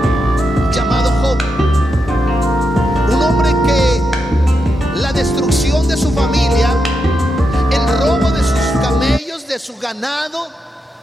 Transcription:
Already playing: kora C4 D4, muted trumpet D5
0.02 fm bass A#1, tine electric piano D3 G3 C4 F4, kora G3, kick, cabasa
0.38 muted trumpet E5, cabasa
0.57 fm bass A#1, kick, cabasa
0.71 kora G3, cabasa
0.91 fm bass A#1, kora A#3
1.06 cabasa
1.25 cabasa
1.40 muted trumpet D5, finger snap, cabasa
1.59 fm bass D2, kora G4
1.74 cabasa
1.93 fm bass A#1, kick, cabasa
2.07 tine electric piano D3 G3 C4 F4, kora D3, muted trumpet C5, cabasa
2.27 kora A#3
2.42 muted trumpet A#4, cabasa
2.61 cabasa
2.74 fm bass A#1, tine electric piano D3 G3 C4 F4, kora F4, kick, cabasa
2.95 kora D4, cabasa
3.11 kora F3, cabasa
3.30 fm bass A#1, cabasa
3.45 cabasa
3.64 fm bass A#1
3.79 kick, cabasa
3.98 cabasa
4.13 finger snap, cabasa
4.32 fm bass D2
4.47 kora C4, cabasa
4.66 kora G3, kick, cabasa
4.81 kora D4, cabasa
5.00 kick, cabasa
5.14 fm bass F1, tine electric piano D3 G3 C4 F4, kora F3, cabasa
5.34 cabasa
5.47 fm bass C2, tine electric piano D3 G3 C4, kora G3, ambient pad C4, kick, cabasa
5.51 tine electric piano E4
5.83 cabasa
6.02 fm bass C2, ambient pad G4, kick, cabasa
6.17 kora G3, muted trumpet A#4, djembe tone, cabasa
6.36 fm bass C2, kora A#3
6.51 muted trumpet C5, djembe bass, cabasa
6.58 ambient pad D5
6.70 djembe tone, cabasa
6.85 finger snap, cabasa
6.92 ambient pad E5
7.04 fm bass E2, kora G4
7.19 djembe slap, cabasa
7.38 fm bass C2, muted trumpet D5, kick, djembe slap, cabasa
7.53 tine electric piano D3 G3 C4 E4, kora D3, cabasa
7.72 kora A#3
7.88 muted trumpet E5, djembe slap, djembe tone, cabasa
8.07 djembe bass, cabasa
8.20 fm bass C2, tine electric piano D3 G3 C4, kora E4, kick, cabasa
8.24 tine electric piano E4
8.40 kora D4
8.56 kora E3, cabasa
8.75 fm bass C2, muted trumpet D5, cabasa
8.90 djembe tone, cabasa
9.09 fm bass C2

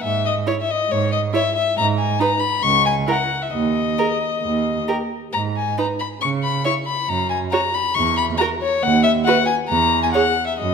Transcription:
0.02 cello G#2, violin E5
0.26 violin D#5
0.46 viola E4, violin C#5
0.61 violin E5
0.70 violin D#5
0.89 cello G#2, violin C#5
1.12 violin D#5
1.33 viola E4, violin C#5 E5
1.56 violin E5
1.76 cello G#2, violin A#5
1.98 violin G#5
2.19 viola D#4, violin B4 A#5
2.39 violin B5
2.63 cello C#2, violin C#6
2.86 violin G#5
3.07 viola E4, violin A#4 F#5
3.42 violin E5
3.52 cello D#2, violin D#5
3.98 viola G#4, violin A#4
4.42 cello D#2
4.88 viola G4, violin A#4
5.32 cello G#2, violin A#5
5.57 violin G#5
5.78 viola D#4, violin B4 A#5
5.99 violin B5
6.21 cello C#3, violin C#6
6.43 violin B5
6.65 viola E4, violin C#5 C#6
6.86 violin B5
7.08 cello F#2, violin A#5
7.30 violin G#5
7.52 viola F#4, violin C#5 A#5
7.74 violin B5
7.94 cello E2, violin C#6
8.17 violin B5
8.38 viola F#4, violin A#4 A#5
8.62 violin C#5
8.83 cello D#2, violin F#5
9.03 violin E5
9.25 viola F#4, violin B4 F#5
9.46 violin G#5
9.68 cello E2, violin A#5
10.03 violin G#5
10.12 viola G#4, violin C#5 F#5
10.46 violin E5
10.58 cello F#2, violin D#5

